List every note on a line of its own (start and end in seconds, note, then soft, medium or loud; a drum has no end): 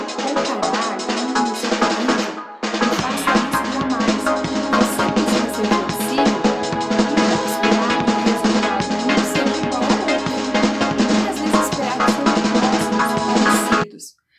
0.00 2.22 G#4 medium
0.08 2.24 A3 medium
0.08 2.24 B3 medium
0.08 2.24 E4 medium
0.08 2.24 F#4 medium
0.08 closed hi-hat medium
0.18 snare soft
0.27 closed hi-hat medium
0.36 0.43 E3 medium
0.36 0.43 A3 medium
0.36 0.43 B3 medium
0.36 0.43 C#4 medium
0.36 0.43 G#4 loud
0.36 snare soft
0.45 closed hi-hat medium
0.62 0.70 E3 medium
0.62 0.70 A3 medium
0.62 0.70 B3 medium
0.62 0.70 C#4 medium
0.62 0.70 G#4 medium
0.62 closed hi-hat medium
0.73 snare medium
0.81 closed hi-hat medium
0.99 closed hi-hat medium
1.08 snare soft
1.16 closed hi-hat medium
1.28 closed hi-hat soft
1.35 1.43 E3 medium
1.35 1.43 A3 medium
1.35 1.43 B3 medium
1.35 1.43 C#4 medium
1.35 1.43 G#4 medium
1.35 closed hi-hat medium
1.45 closed hi-hat soft
1.54 open hi-hat medium
1.63 snare soft
1.71 snare medium
1.71 closed hi-hat medium
1.81 1.88 E3 medium
1.81 1.88 A3 medium
1.81 1.88 B3 medium
1.81 1.88 C#4 medium
1.81 1.88 G#4 loud
1.81 snare loud
1.81 closed hi-hat medium
1.90 snare loud
1.90 closed hi-hat medium
1.99 snare medium
2.08 2.16 E3 loud
2.08 2.16 A3 medium
2.08 2.16 B3 medium
2.08 2.16 C#4 medium
2.08 2.16 G#4 loud
2.08 snare medium
2.08 closed hi-hat medium
2.18 snare medium
2.18 closed hi-hat medium
2.63 snare medium
2.73 snare medium
2.81 2.93 E3 medium
2.81 2.93 A3 medium
2.81 2.93 B3 medium
2.81 2.93 C#4 medium
2.81 2.93 G#4 medium
2.81 snare medium
2.91 snare medium
2.99 3.55 A#1 medium
2.99 5.87 C4 medium
2.99 5.87 C#4 medium
2.99 5.87 D#4 medium
2.99 11.68 G#4 medium
2.99 kick loud
2.99 closed hi-hat medium
2.99 crash medium
3.09 snare medium
3.17 closed hi-hat medium
3.27 3.34 G#3 loud
3.27 3.34 C#4 medium
3.27 3.34 D#4 medium
3.27 3.34 F4 medium
3.27 3.34 C5 loud
3.27 snare soft
3.35 snare loud
3.35 closed hi-hat medium
3.53 4.98 C#2 loud
3.53 3.61 G#3 medium
3.53 3.61 C#4 medium
3.53 3.61 D#4 medium
3.53 3.61 F4 medium
3.53 3.61 C5 medium
3.53 kick medium
3.53 closed hi-hat medium
3.63 snare medium
3.72 closed hi-hat medium
3.81 kick medium
3.90 closed hi-hat medium
3.99 snare soft
4.08 snare loud
4.08 closed hi-hat loud
4.18 closed hi-hat soft
4.26 4.34 G#3 medium
4.26 4.34 C#4 medium
4.26 4.34 D#4 medium
4.26 4.34 F4 medium
4.26 4.34 C5 loud
4.26 closed hi-hat medium
4.36 closed hi-hat soft
4.44 kick loud
4.44 open hi-hat medium
4.54 snare medium
4.63 closed hi-hat medium
4.73 4.79 G#3 loud
4.73 4.79 C#4 medium
4.73 4.79 D#4 medium
4.73 4.79 F4 loud
4.73 4.79 C5 loud
4.73 snare medium
4.81 snare loud
4.81 closed hi-hat medium
4.91 snare medium
4.98 5.88 C#2 loud
4.98 5.07 G#3 loud
4.98 5.07 C#4 medium
4.98 5.07 D#4 medium
4.98 5.07 F4 medium
4.98 5.07 C5 loud
4.98 snare medium
4.98 closed hi-hat medium
5.09 kick loud
5.16 snare loud
5.16 closed hi-hat medium
5.27 snare loud
5.27 closed hi-hat medium
5.31 snare medium
5.31 closed hi-hat medium
5.35 snare loud
5.35 closed hi-hat medium
5.53 closed hi-hat medium
5.63 snare soft
5.71 5.84 G#3 medium
5.71 5.84 C#4 medium
5.71 5.84 D#4 medium
5.71 5.84 F4 medium
5.71 5.84 C5 medium
5.71 snare medium
5.71 closed hi-hat medium
5.89 6.46 F#1 loud
5.89 8.78 A3 medium
5.89 8.78 B3 medium
5.89 8.78 E4 medium
5.89 kick loud
5.89 closed hi-hat medium
5.99 snare medium
6.08 closed hi-hat medium
6.18 6.24 E3 loud
6.18 6.24 A3 medium
6.18 6.24 B3 medium
6.18 6.24 C#4 medium
6.18 6.24 G#4 loud
6.25 snare loud
6.25 closed hi-hat medium
6.44 6.61 A1 loud
6.44 6.52 E3 medium
6.44 6.52 A3 medium
6.44 6.52 B3 medium
6.44 6.52 C#4 medium
6.44 6.52 G#4 medium
6.44 snare loud
6.44 closed hi-hat medium
6.62 6.79 F#1 medium
6.62 closed hi-hat medium
6.72 kick loud
6.81 7.52 F#1 medium
6.81 closed hi-hat medium
6.90 snare medium
6.98 snare loud
6.98 closed hi-hat medium
7.09 closed hi-hat soft
7.17 7.25 E3 medium
7.17 7.25 A3 medium
7.17 7.25 B3 medium
7.17 7.25 C#4 medium
7.17 7.25 G#4 loud
7.17 snare medium
7.17 closed hi-hat medium
7.22 snare medium
7.22 closed hi-hat medium
7.26 snare medium
7.26 closed hi-hat medium
7.31 snare medium
7.31 closed hi-hat medium
7.35 kick loud
7.35 open hi-hat medium
7.45 snare soft
7.53 closed hi-hat medium
7.63 7.70 E3 loud
7.63 7.70 A3 loud
7.63 7.70 B3 loud
7.63 7.70 C#4 medium
7.63 7.70 G#4 loud
7.63 snare medium
7.71 snare loud
7.71 closed hi-hat medium
7.81 snare medium
7.89 8.07 A1 loud
7.89 7.98 E3 medium
7.89 7.98 A3 medium
7.89 7.98 B3 medium
7.89 7.98 C#4 medium
7.89 7.98 G#4 loud
7.89 closed hi-hat medium
8.00 kick medium
8.07 8.38 E1 loud
8.07 snare loud
8.07 closed hi-hat medium
8.17 snare medium
8.26 snare loud
8.26 closed hi-hat medium
8.36 8.79 C#2 loud
8.44 snare medium
8.44 closed hi-hat medium
8.49 snare medium
8.49 closed hi-hat medium
8.54 snare loud
8.54 closed hi-hat medium
8.62 8.75 E3 medium
8.62 8.75 A3 medium
8.62 8.75 B3 medium
8.62 8.75 C#4 medium
8.62 8.75 G#4 medium
8.62 closed hi-hat medium
8.80 9.37 A#1 medium
8.80 11.69 C4 medium
8.80 11.69 C#4 medium
8.80 11.69 D#4 medium
8.80 kick loud
8.80 closed hi-hat medium
8.90 snare medium
8.99 closed hi-hat medium
9.09 9.15 G#3 loud
9.09 9.15 C#4 medium
9.09 9.15 D#4 medium
9.09 9.15 F4 medium
9.09 9.15 C5 loud
9.09 snare soft
9.17 snare loud
9.17 closed hi-hat medium
9.35 10.79 C#2 loud
9.35 9.43 G#3 medium
9.35 9.43 C#4 medium
9.35 9.43 D#4 medium
9.35 9.43 F4 medium
9.35 9.43 C5 medium
9.35 kick loud
9.35 closed hi-hat medium
9.45 snare medium
9.54 closed hi-hat loud
9.63 kick medium
9.72 closed hi-hat medium
9.81 snare medium
9.89 snare loud
9.89 closed hi-hat loud
10.00 closed hi-hat soft
10.08 10.16 G#3 medium
10.08 10.16 C#4 medium
10.08 10.16 D#4 medium
10.08 10.16 F4 medium
10.08 10.16 C5 loud
10.08 closed hi-hat medium
10.18 closed hi-hat soft
10.26 kick medium
10.26 open hi-hat medium
10.36 snare soft
10.44 closed hi-hat medium
10.54 10.61 G#3 loud
10.54 10.61 C#4 loud
10.54 10.61 D#4 medium
10.54 10.61 F4 medium
10.54 10.61 C5 loud
10.54 snare medium
10.62 snare loud
10.62 closed hi-hat medium
10.73 snare medium
10.81 11.70 C#2 loud
10.81 10.89 G#3 loud
10.81 10.89 C#4 medium
10.81 10.89 D#4 medium
10.81 10.89 F4 medium
10.81 10.89 C5 loud
10.81 snare medium
10.81 closed hi-hat medium
10.91 kick medium
10.98 snare loud
10.98 closed hi-hat medium
11.08 snare loud
11.08 closed hi-hat medium
11.13 snare loud
11.13 closed hi-hat medium
11.17 snare loud
11.17 closed hi-hat medium
11.36 closed hi-hat medium
11.45 snare soft
11.53 11.66 G#3 medium
11.53 11.66 C#4 medium
11.53 11.66 D#4 medium
11.53 11.66 F4 medium
11.53 11.66 C5 medium
11.53 snare loud
11.53 closed hi-hat medium
11.72 12.28 F#1 loud
11.72 13.84 A3 medium
11.72 13.84 B3 medium
11.72 13.84 E4 medium
11.72 13.84 G#4 medium
11.72 kick loud
11.72 closed hi-hat medium
11.81 snare medium
11.90 closed hi-hat medium
11.99 12.06 E3 loud
11.99 12.06 A3 medium
11.99 12.06 B3 medium
11.99 12.06 C#4 medium
11.99 12.06 G#4 loud
11.99 snare soft
12.08 snare loud
12.08 closed hi-hat loud
12.26 12.43 A1 loud
12.26 12.34 E3 medium
12.26 12.34 A3 medium
12.26 12.34 B3 medium
12.26 12.34 C#4 medium
12.26 12.34 G#4 medium
12.26 snare loud
12.26 closed hi-hat medium
12.35 snare loud
12.35 closed hi-hat medium
12.44 12.61 F#1 medium
12.44 snare loud
12.44 closed hi-hat medium
12.55 snare loud
12.55 closed hi-hat medium
12.62 13.34 F#1 loud
12.62 snare loud
12.62 closed hi-hat medium
12.72 snare loud
12.72 closed hi-hat medium
12.81 kick medium
12.81 closed hi-hat medium
12.91 snare soft
12.99 13.07 E3 medium
12.99 13.07 A3 medium
12.99 13.07 B3 medium
12.99 13.07 C#4 medium
12.99 13.07 G#4 loud
12.99 closed hi-hat medium
13.09 closed hi-hat soft
13.17 kick loud
13.17 open hi-hat medium
13.28 snare soft
13.35 snare medium
13.35 closed hi-hat medium
13.39 snare loud
13.39 closed hi-hat medium
13.45 13.52 E3 loud
13.45 13.52 A3 medium
13.45 13.52 B3 loud
13.45 13.52 C#4 medium
13.45 13.52 G#4 loud
13.45 snare loud
13.45 closed hi-hat medium
13.50 snare medium
13.50 closed hi-hat medium
13.53 snare loud
13.53 closed hi-hat medium
13.64 snare medium
13.72 13.84 A1 loud
13.72 13.80 E3 loud
13.72 13.80 A3 medium
13.72 13.80 B3 medium
13.72 13.80 C#4 medium
13.72 13.80 G#4 loud
13.72 snare medium
13.72 closed hi-hat medium